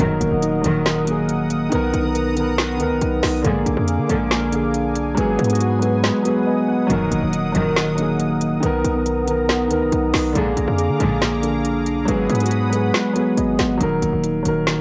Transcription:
Already playing: F#3
0.00 D#1 D#3 D#4 A#4 D#5 F#5 D#6
0.21 D#1 A#3, closed hi-hat
0.32 D#1
0.42 D#4, closed hi-hat
0.61 D#1 A#1 F#2 D#3 F#3 D#4, closed hi-hat
0.67 A#4
0.86 D#3, snare, closed hi-hat
1.05 F#3 A#3 D#4, closed hi-hat
1.10 G#4
1.28 A#3, closed hi-hat
1.50 A#3, closed hi-hat
1.69 B1 D#3 B3 A#5, closed hi-hat
1.75 A#4
1.94 B1 D#4, closed hi-hat
2.02 D#3 B3
2.07 A#4
2.15 A#4, closed hi-hat
2.34 D#3 B3, closed hi-hat
2.40 A#4
2.58 B3, snare, closed hi-hat
2.77 D2 D#3 B3 D#4, closed hi-hat
2.82 A#4
2.91 B1
3.02 B1 D#4, closed hi-hat
3.23 B1 D#4, snare, open hi-hat
3.42 A#1 G#2 D3 A#3 A#4 F5 G#5 D6, closed hi-hat
3.47 G#4
3.66 A#1 D4, closed hi-hat
3.77 F2
3.88 G#4, closed hi-hat
3.99 D3
4.07 A#1 G#2 D3 A#3, closed hi-hat
4.12 G#4
4.31 A#3, snare, closed hi-hat
4.50 D3 A#3 D4, closed hi-hat
4.55 G#4
4.74 D4, closed hi-hat
4.96 B1 D4, closed hi-hat
5.15 G#1 F#3 G#3 B3 B4 F#5 D#6, closed hi-hat
5.20 G#4
5.39 G#2 B3, closed hi-hat
5.44 F#3, closed hi-hat
5.50 B3 F#4, closed hi-hat
5.55 closed hi-hat
5.60 F#4, closed hi-hat
5.79 F#3 G#3 B3, closed hi-hat
5.85 G#4
6.04 G#3, snare, closed hi-hat
6.23 F#3 B3 B4, closed hi-hat
6.28 G#4
6.46 B3 D#5
6.68 B3 F#5
6.87 D#1 A#1 F#2 D#3 F#3 D#4 A#4 D#5, closed hi-hat
6.93 A#4
7.11 D#1 A#3, closed hi-hat
7.22 D#1
7.33 D#4, closed hi-hat
7.52 D#1 A#1 F#2 D#3 F#3 D#4, closed hi-hat
7.58 A#4
7.76 D#3, snare, closed hi-hat
7.95 F#3 A#3 D#4, closed hi-hat
8.01 G#4
8.19 A#3, closed hi-hat
8.41 A#3, closed hi-hat
8.60 B1 D#3 B3 A#5, closed hi-hat
8.66 A#4
8.84 B1 D#4, closed hi-hat
8.92 D#3 B3
8.98 A#4
9.06 A#4, closed hi-hat
9.25 D#3 B3, closed hi-hat
9.31 A#4
9.49 B3, snare, closed hi-hat
9.67 D2 D#3 B3 D#4, closed hi-hat
9.73 A#4
9.81 B1
9.92 B1 D#4, closed hi-hat
10.14 B1 D#4, snare, open hi-hat
10.33 A#1 G#2 D3 A#3 G#4 F5 A#5 D6, closed hi-hat
10.38 G#4
10.57 A#1 D4, closed hi-hat
10.68 F2
10.78 G#4, closed hi-hat
10.89 D3
10.97 A#1 G#2 D3 A#3, closed hi-hat
11.03 G#4
11.21 A#3, snare, closed hi-hat
11.40 D3 A#3 D4, closed hi-hat
11.46 G#4
11.65 D4, closed hi-hat
11.86 B1 D4, closed hi-hat
12.05 G#1 F#3 G#3 B3 F#5 B5 D#6, closed hi-hat
12.11 G#4
12.29 G#2 B3, closed hi-hat
12.35 F#3, closed hi-hat
12.40 B3 F#4, closed hi-hat
12.46 closed hi-hat
12.51 F#4, closed hi-hat
12.70 F#3 G#3 B3, closed hi-hat
12.75 G#4
12.94 G#3, snare, closed hi-hat
13.13 F#3 B3 B4, closed hi-hat
13.19 G#4
13.37 G#1 B3 D#5, closed hi-hat
13.59 G#1 B3 F#5, snare, closed hi-hat
13.78 D#1 D#3 F#3 D#4, closed hi-hat
13.83 A#4
14.02 D#1 A#3, closed hi-hat
14.13 D#1
14.24 D#4, closed hi-hat
14.43 D#1 D#3 F#3 D#4, closed hi-hat
14.48 A#4
14.67 D#3, snare, closed hi-hat

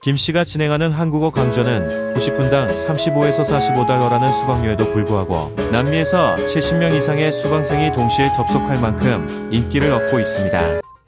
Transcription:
1.36 A1 A3 E4 G#4 B4 C#5, kick, cross-stick, snare
1.62 C#5, snare
1.89 snare
2.15 E4 G#4 C#5, kick, snare
2.41 E2 E3, kick, cross-stick, snare
2.67 E2 E4 G#4 C#5, snare
2.94 E5, snare
3.20 A1 E4 G#4 C#5, kick, cross-stick, snare
3.47 A1 A3 E4 G#4 C#5 F#5, kick, snare
3.73 G#5, snare
4.00 cross-stick, snare
4.26 E4 G#4 C#5, kick, snare
4.52 E2 E3, kick, snare
4.79 E2 E4 G#4 C#5, cross-stick, snare
5.06 snare
5.32 A1, kick, snare
5.57 E1 E3 D4 G#4 C#5, kick, cross-stick, snare
5.62 B4
5.85 C#5, snare
5.96 D5
6.02 C#5
6.11 snare
6.36 D4 G#4 C#5, kick, snare
6.63 B1 B2, kick, cross-stick, snare
6.89 B1 D4 G#4 C#5, snare
7.17 D5, snare
7.43 E1 D4 G#4 C#5, kick, cross-stick, snare
7.69 E1 E3 D4 G#4 C#5 F#5, kick, snare
7.96 G#5, snare
8.22 cross-stick, snare
8.48 G#3 D4 F#4, kick, snare
8.74 E1 E3, kick, snare
9.00 B1 G#3 D4 F#4, cross-stick, snare
9.27 snare
9.54 E1, kick, snare
9.80 A1 A3 C#4 G#4 B4 C#5, kick, cross-stick, snare
10.06 snare
10.33 D5, snare
10.58 E2 C#4 G#4 B4, kick, snare

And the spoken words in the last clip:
김 씨가 진행하는 한국어 강좌는 90분당 35에서 45달러라는 수강료에도 불구하고 남미에서 70명 이상의 수강생이 동시에 접속할 만큼 인기를 얻고 있습니다.